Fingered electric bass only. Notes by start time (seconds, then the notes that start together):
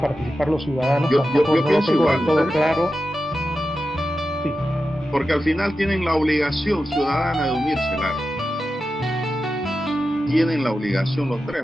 0.17 D2
0.81 C3
1.43 A2
2.06 F#2
2.69 G1
3.32 D2
3.94 E2
4.58 C2
5.21 E2
5.84 E2
6.48 D2
7.11 B1
7.73 D2
8.36 A2
9.00 B2
9.63 G2
10.26 B2
10.89 C3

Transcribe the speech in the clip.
participar los ciudadanos, tampoco no lo tengo del todo claro. Sí. Porque al final tienen la obligación ciudadana de unirse, Lara. Tienen la obligación los tres